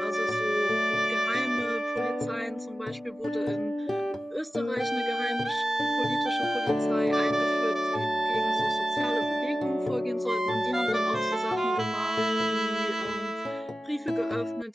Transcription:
0.00 0.25 D3 medium
0.00 1.58 F#3 medium
0.00 0.69 D4 medium
0.11 0.31 D5 medium
0.29 0.89 A2 medium
0.29 2.18 D5 loud
0.69 1.58 A3 medium
0.93 1.53 D3 medium
1.35 3.24 D4 medium
1.58 2.17 G2 medium
1.97 4.10 B3 medium
2.21 2.80 D3 medium
2.87 3.45 D3 medium
3.24 5.79 D4 medium
3.47 4.07 D3 medium
3.89 4.11 G4 medium
4.14 4.72 G2 medium
4.55 6.66 A#3 medium
4.77 5.36 D3 medium
4.77 5.40 G5 medium
5.39 5.99 D3 medium
5.45 6.28 A5 loud
5.80 6.69 D4 medium
6.04 6.63 D3 medium
6.27 6.68 G5 medium
6.43 6.65 F4 medium
6.66 7.26 D2 medium
6.66 7.30 D3 medium
6.66 7.07 F#3 medium
6.66 8.34 A3 medium
6.66 8.96 D4 medium
7.07 9.60 F#3 medium
7.12 7.32 D5 loud
7.30 7.90 D3 medium
7.30 7.73 D5 medium
7.75 7.97 D5 medium
7.95 8.54 A2 medium
7.95 9.83 A5 loud
8.34 10.88 A3 medium
8.59 9.18 D3 medium
8.97 11.51 D4 medium
9.22 9.81 D2 medium
9.61 11.78 F#3 medium
9.86 10.45 D3 medium
10.28 10.51 C6 medium
10.48 11.08 A2 medium
10.48 10.71 A5 medium
10.73 10.93 F5 medium
10.88 12.17 A3 medium
10.94 11.16 D5 loud
11.13 11.73 D3 medium
11.13 11.36 C5 medium
11.35 11.56 A4 medium
11.51 11.74 F#4 medium
11.57 11.77 F4 medium
11.77 12.36 A2 medium
11.77 13.66 E4 loud
12.17 14.62 A3 medium
12.40 13.00 E3 medium
13.05 13.64 E2 medium
13.45 14.62 C#4 medium
13.69 14.28 E3 medium
14.08 14.62 E4 medium
14.31 14.62 A2 medium

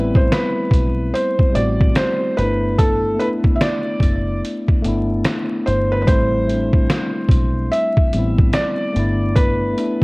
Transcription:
0.00 0.28 A1 loud
0.00 1.52 G3 loud
0.00 1.48 A3 medium
0.00 2.39 B3 medium
0.00 1.56 C4 medium
0.00 2.39 E4 loud
0.00 0.18 B4 loud
0.15 0.32 C5 medium
0.15 kick loud
0.32 1.17 B4 medium
0.32 snare loud
0.32 closed hi-hat medium
0.71 1.11 B1 medium
0.71 kick medium
0.71 closed hi-hat medium
1.14 1.56 C5 medium
1.14 closed hi-hat medium
1.39 muted fingered electric bass stroke soft
1.39 kick medium
1.52 2.36 G3 medium
1.52 2.35 A3 medium
1.52 1.98 D5 medium
1.52 closed hi-hat medium
1.56 1.95 A1 loud
1.56 2.38 C4 medium
1.56 2.39 F#4 medium
1.81 kick loud
1.96 2.39 C5 medium
1.96 snare loud
1.96 closed hi-hat loud
2.36 3.16 G1 loud
2.36 3.13 A3 medium
2.36 3.15 B3 medium
2.36 2.80 B4 medium
2.36 closed hi-hat medium
2.41 3.17 D4 medium
2.41 3.18 E4 medium
2.78 3.21 A4 loud
2.78 kick loud
2.78 closed hi-hat medium
3.14 4.73 A3 medium
3.14 4.74 B3 medium
3.19 4.75 D4 medium
3.19 4.76 E4 medium
3.19 3.28 B4 medium
3.19 closed hi-hat medium
3.44 kick loud
3.56 3.61 E5 medium
3.61 4.39 D5 loud
3.61 snare loud
3.61 closed hi-hat medium
4.00 4.40 F#1 medium
4.00 kick medium
4.00 closed hi-hat medium
4.45 closed hi-hat medium
4.68 muted fingered electric bass stroke medium
4.68 kick medium
4.82 5.24 G1 medium
4.82 6.00 A3 medium
4.82 6.01 B3 medium
4.82 closed hi-hat medium
4.86 6.02 D4 medium
4.86 6.03 E4 medium
5.25 snare loud
5.25 closed hi-hat medium
5.66 6.06 G1 loud
5.66 5.92 C5 medium
5.66 closed hi-hat medium
5.92 6.00 B4 medium
6.02 6.44 G3 medium
6.02 6.07 B4 medium
6.07 6.86 A1 loud
6.07 6.46 A3 medium
6.07 6.47 C4 medium
6.07 7.76 C5 loud
6.07 kick loud
6.07 closed hi-hat medium
6.11 6.48 E4 loud
6.45 8.03 G3 medium
6.45 8.04 A3 medium
6.45 closed hi-hat medium
6.50 8.05 C4 medium
6.50 8.06 D4 medium
6.73 kick medium
6.90 snare loud
6.90 closed hi-hat medium
7.29 7.69 B1 medium
7.29 kick loud
7.29 closed hi-hat medium
7.72 8.50 E5 loud
7.72 closed hi-hat medium
7.97 muted fingered electric bass stroke soft
7.97 kick medium
8.12 8.53 A1 medium
8.12 8.95 G3 medium
8.12 8.93 B3 medium
8.12 closed hi-hat medium
8.17 8.97 C4 medium
8.17 8.98 E4 medium
8.38 kick loud
8.53 9.39 D5 loud
8.53 snare loud
8.53 closed hi-hat loud
8.93 9.74 G1 loud
8.93 9.72 A3 medium
8.93 9.73 B3 medium
8.93 closed hi-hat medium
8.97 9.74 D4 medium
8.97 9.75 E4 medium
9.36 10.04 B4 medium
9.36 kick loud
9.36 closed hi-hat loud
9.73 10.04 A3 medium
9.73 10.04 B3 medium
9.78 10.04 D4 medium
9.78 10.04 E4 medium
9.78 closed hi-hat medium

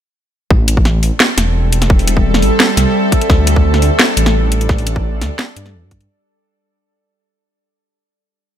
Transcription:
0.51 1.02 A1 loud
0.51 6.09 G3 medium
0.51 kick loud
0.56 3.93 C4 medium
0.68 closed hi-hat medium
0.77 6.09 A4 medium
0.77 kick medium
0.85 snare medium
1.03 1.11 A1 loud
1.03 open hi-hat medium
1.20 snare loud
1.28 4.05 E5 medium
1.38 2.44 E1 loud
1.38 snare medium
1.38 closed hi-hat medium
1.73 closed hi-hat medium
1.82 snare medium
1.82 closed hi-hat soft
1.90 kick loud
1.99 open hi-hat soft
2.08 closed hi-hat medium
2.17 kick medium
2.34 snare medium
2.42 2.51 A1 loud
2.42 open hi-hat medium
2.60 snare loud
2.77 2.86 C2 loud
2.77 snare medium
2.77 closed hi-hat medium
3.12 kick medium
3.12 closed hi-hat medium
3.21 closed hi-hat soft
3.30 3.81 D2 loud
3.30 6.09 D4 medium
3.30 kick loud
3.30 snare medium
3.47 closed hi-hat medium
3.56 kick medium
3.73 6.09 D5 medium
3.73 snare medium
3.82 3.91 D2 loud
3.82 open hi-hat medium
4.00 snare loud
4.17 5.23 A1 loud
4.17 closed hi-hat medium
4.26 snare medium
4.52 closed hi-hat medium
4.61 closed hi-hat soft
4.69 kick loud
4.69 snare medium
4.78 open hi-hat soft
4.87 closed hi-hat medium
4.96 kick medium
5.21 5.30 D2 loud
5.21 snare medium
5.21 open hi-hat medium
5.39 snare loud
5.56 5.75 G2 medium
5.56 closed hi-hat medium
5.66 snare soft
5.74 5.85 E2 medium
5.83 6.08 G2 medium
5.91 kick medium
5.91 closed hi-hat medium
6.01 closed hi-hat soft

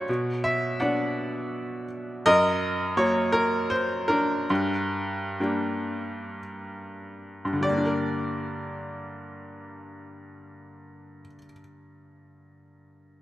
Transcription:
0.00 0.10 G3 soft
0.00 0.77 F#4 soft
0.00 0.41 C#5 medium
0.00 0.11 F5 medium
0.09 2.22 B2 medium
0.44 0.78 E5 medium
0.80 2.22 B3 soft
0.80 2.22 D4 soft
0.80 1.85 D5 medium
0.80 1.85 F#5 medium
2.26 4.46 F#2 medium
2.26 3.30 A#4 medium
2.26 2.94 D#5 loud
2.97 4.46 F#3 soft
2.97 4.46 A#3 soft
2.97 3.31 C#5 medium
3.32 3.71 A#4 medium
3.70 4.06 C5 medium
4.08 5.39 D4 medium
4.08 6.40 A#4 medium
4.50 7.43 G2 medium
5.40 7.59 G3 soft
5.40 7.61 A#3 soft
5.40 7.61 D4 soft
7.45 11.19 G2 soft
7.53 11.27 D3 soft
7.61 11.35 G3 soft
7.61 11.37 D5 medium
7.69 11.43 A#3 soft
7.77 11.51 D4 soft
7.86 11.60 A#4 soft

